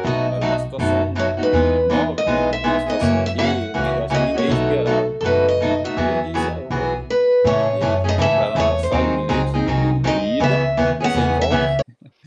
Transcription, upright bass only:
X:1
M:4/4
L:1/8
Q:"Swing" 1/4=162
K:E
V:1 name="Upright bass" clef=bass
B,,,4 F,,,4 | E,,4 B,,,4 | F,,4 C,,4 | B,,,4 F,,,4 |
E,,4 B,,,2 z2 | A,,2 F,,2 G,, z E,,2 | D,,2 C,,2 ^B,,,2 =D,,2 | C,,2 D,,2 E,,2 C,,2 |]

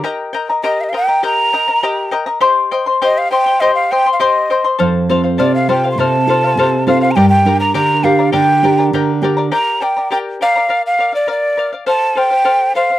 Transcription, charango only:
X:1
M:2/4
L:1/16
Q:1/4=102
K:Gm
V:1 name="Charango"
[GBegb]2 [Begb] [Beb] [GBegb]2 [Begb] [Beb] | [GBegb]2 [Begb] [Beb] [GBegb]2 [Begb] [Beb] | [Gcegc']2 [cegc'] [cec'] [Gcegc']2 [cegc'] [cec'] | [Gcegc']2 [cegc'] [cec'] [Gcegc']2 [cegc'] [cec'] |
[Acf]2 [Acf] [cf] [Acf]2 [Acf] [cf] | [Acf]2 [Acf] [cf] [Acf]2 [Acf] [cf] | [GBdgb]2 [Bdgb] [Bdb] [GBdgb]2 [Bdgb] [Bdb] | [GBdgb]2 [Bdgb] [Bdb] [GBdgb]2 [Bdgb] [Bdb] |
[GBdgb]2 [Bdgb] [Bdb] [GBdgb]2 [Bdgb] [Bdb] | [Bdf]2 [Bdf] [df] [Bdf]2 [Bdf] [df] | [Acf]2 [Acf] [cf] [Acf]2 [Acf] [cf] |]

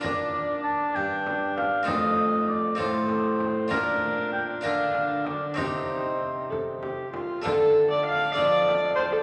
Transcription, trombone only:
X:1
M:6/8
L:1/8
Q:3/8=65
K:Bb
V:1 name="Trombone" clef=bass
B,,2 z G,,3 | F,,3 A,,3 | B,,3 D,3 | C,4- C, z |
D,3 F,,3 |]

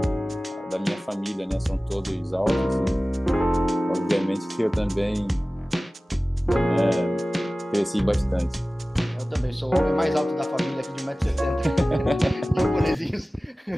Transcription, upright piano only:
X:1
M:4/4
L:1/8
Q:"Swing 16ths" 1/4=74
K:Ebdor
V:1 name="Upright piano"
[G,DEA]6 [=G,CE=EB]2 | [F,CEA=A]8 | [F,B,DA]8 | [G,DEB]6- [G,DEB] [G,DEA] |]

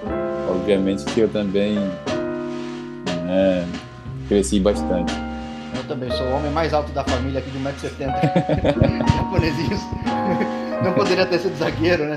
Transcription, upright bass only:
X:1
M:4/4
L:1/8
Q:"Swing" 1/4=60
K:Cdor
V:1 name="Upright bass" clef=bass
D,,4 G,,,2- (3G,,, D,, =B,,, | C,,2- (3C,, D,, =B,,, E,,2 =E,,2 | E,,4 _A,,,3 A,,, |]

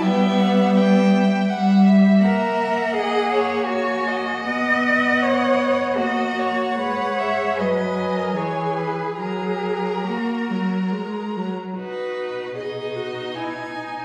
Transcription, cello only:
X:1
M:3/4
L:1/16
Q:1/4=78
K:Em
V:1 name="Cello"
B,6 z6 | [K:B] A4 G4 F4 | d4 c4 F4 | c4 B3 A G4 |
G4 F4 z4 | B,,12 |]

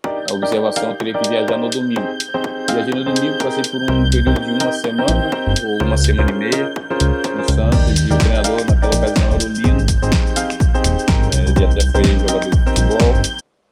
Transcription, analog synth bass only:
X:1
M:4/4
L:1/16
Q:"Swing 16ths" 1/4=125
K:Eb
V:1 name="Analog synth bass" clef=bass
z16 | z16 | C,,3 C,, z6 B,,, z2 G,,, z2 | _D,,3 D,, z6 D,, z3 D,, D,, |
E,,3 E,, z6 B,,, z2 E,,, z2 | A,,,3 A,,, z6 E,,, z A,,,2 C,, C,, | C,,3 C,, z6 B,,, z2 G,,, z2 |]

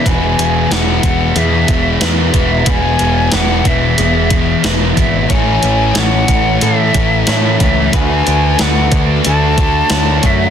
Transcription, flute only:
X:1
M:4/4
L:1/8
Q:1/4=91
K:Emix
V:1 name="Flute"
g2 f2 e3 e | g2 f e3 z e | g2 f2 e3 e | g2 f z a3 e |]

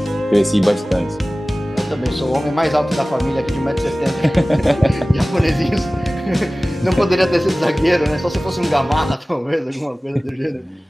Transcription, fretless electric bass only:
X:1
M:4/4
L:1/16
Q:1/4=105
K:Bbdor
V:1 name="Fretless electric bass" clef=bass
A,,,2 A,,,3 z A,,,2 A,,,2 A,,,2 A,,,2 E,,2- | E,,2 E,,3 z E,,2 E,,2 E,,2 E,,2 D,,2- | D,,2 D,,3 z D,,2 D,,2 D,,2 D,,2 G,,,2 | F,,,2 F,,,3 z F,,,2 F,,,2 F,,,2 F,,,2 A,,,2 |]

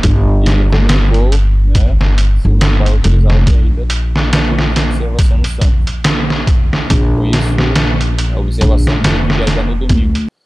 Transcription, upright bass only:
X:1
M:4/4
L:1/16
Q:"Swing 16ths" 1/4=70
K:Bb
V:1 name="Upright bass" clef=bass
G,,,8- G,,,3 G,,,3 F,,,2 | B,,,16 | B,,,8 B,,,2 F,,,4 D,,2 |]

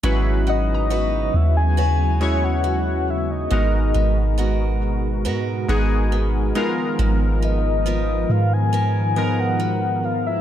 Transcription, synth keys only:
X:1
M:4/4
L:1/8
Q:1/4=69
K:G#m
V:1 name="Synth keys"
[G,CEFB]3 z2 [G,CEFc]2 z | [G,B,DFA]3 z2 [G,B,DFG]2 [G,B,D^EA]- | [G,B,D^EA]2 z3 [^E,G,B,DA]2 z |]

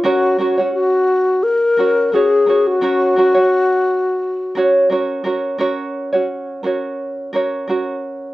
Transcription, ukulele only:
X:1
M:4/4
L:1/16
Q:"Swing 16ths" 1/4=86
K:F#
V:1 name="Ukulele"
[CFAc]2 [CFAc] [CFc]6- [CFc] [CFAc]2 [CFAc]2 [CFAc]2 | [CFAc]2 [CFAc] [CFc]6- [CFc] [CFAc]2 [CFAc]2 [CFAc]2 | [CFAc]3 [CFc]3 [CFAc]4 [CFAc]2 [CFAc]4 |]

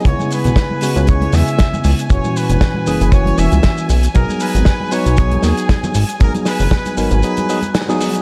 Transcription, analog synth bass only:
X:1
M:4/4
L:1/16
Q:"Swing 16ths" 1/4=117
K:C#dor
V:1 name="Analog synth bass" clef=bass
C,, z2 B,,, z3 C,,2 z E,, z3 C,, z | F,,, z2 E,,, z2 F,,, F,,,2 z E,,, C,, z2 B,,, z | B,,, z2 G,,, z3 B,,,2 z D,, z3 G,,, z | G,,, z2 F,,, z2 G,,, G,,, z8 |]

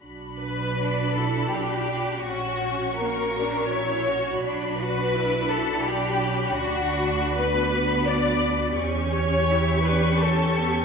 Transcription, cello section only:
X:1
M:3/4
L:1/8
Q:1/4=83
K:Bm
V:1 name="Cello section"
z2 D E D2 | C2 ^A, D E F | D F E2 D C | D2 B,4 |
C2 E D C B, |]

